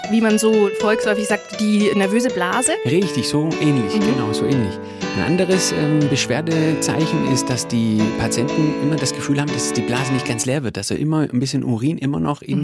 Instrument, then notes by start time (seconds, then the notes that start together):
steel-string acoustic guitar
0.04 E5
0.30 C#5
0.53 A4
0.80 B4
1.03 C#5
1.30 E5
1.53 D5
1.80 C#5
2.03 B4
2.29 A#4
2.52 A4
3.02 D3
3.51 D3 A3 D4 F#4
4.01 D3 A3 D4 F#4
4.52 G2
5.01 D3 G3 B3 G4
5.28 B3 G4
5.51 D3 G3 B3 G4
6.01 A2
6.51 E3 A3 C#4 E4
7.00 E3 A3 C#4 E4
7.27 C#4 E4
7.51 E2
7.99 E3 A3 C#4 E4
8.48 E3 A3 C#4 E4
8.98 D3
9.47 D3 A3 D4 F#4
9.74 D4 F#4
9.96 D3 A3 D4 F#4
10.23 D4 F#4